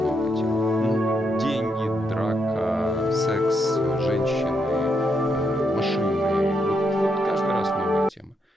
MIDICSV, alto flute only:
0, 0, Header, 1, 2, 480
1, 0, Start_track
1, 0, Tempo, 909091
1, 59, Time_signature, 3, 2, 24, 8
1, 4272, End_track
2, 0, Start_track
2, 0, Title_t, "Alto flute"
2, 0, Program_c, 0, 73
2, 0, Note_on_c, 0, 66, 97
2, 47, Note_on_c, 0, 64, 93
2, 54, Note_off_c, 0, 66, 0
2, 773, Note_off_c, 0, 64, 0
2, 1499, Note_on_c, 0, 69, 106
2, 1986, Note_on_c, 0, 67, 90
2, 1994, Note_off_c, 0, 69, 0
2, 2469, Note_on_c, 0, 69, 88
2, 2477, Note_off_c, 0, 67, 0
2, 2954, Note_on_c, 0, 67, 94
2, 2962, Note_off_c, 0, 69, 0
2, 3422, Note_off_c, 0, 67, 0
2, 3425, Note_on_c, 0, 67, 73
2, 3881, Note_off_c, 0, 67, 0
2, 4142, Note_on_c, 0, 69, 73
2, 4272, Note_off_c, 0, 69, 0
2, 4272, End_track
0, 0, End_of_file